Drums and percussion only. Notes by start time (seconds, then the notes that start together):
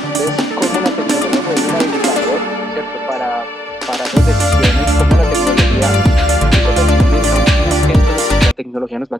0.15 open hi-hat
0.27 closed hi-hat
0.39 kick, snare, closed hi-hat
0.62 snare, open hi-hat
0.74 closed hi-hat
0.86 kick, snare, closed hi-hat
1.09 snare, open hi-hat
1.22 closed hi-hat
1.33 kick, snare, closed hi-hat
1.57 snare, open hi-hat
1.69 closed hi-hat
1.80 kick, snare, closed hi-hat
2.04 snare, open hi-hat
2.16 closed hi-hat
3.81 snare
3.93 snare
4.05 snare
4.17 kick, closed hi-hat, crash
4.40 open hi-hat
4.52 closed hi-hat
4.64 kick, clap, closed hi-hat
4.87 open hi-hat
5.00 closed hi-hat
5.11 kick, closed hi-hat
5.35 open hi-hat
5.47 closed hi-hat
5.58 kick, clap, closed hi-hat
5.82 open hi-hat
5.94 closed hi-hat
6.06 kick, closed hi-hat
6.17 clap
6.29 open hi-hat
6.41 closed hi-hat
6.53 kick, clap, closed hi-hat
6.76 open hi-hat
6.89 closed hi-hat
7.00 kick, closed hi-hat
7.24 open hi-hat
7.36 closed hi-hat
7.47 kick, clap, closed hi-hat
7.71 open hi-hat
7.83 closed hi-hat
7.95 kick, closed hi-hat
8.18 open hi-hat
8.30 closed hi-hat
8.42 kick, clap, closed hi-hat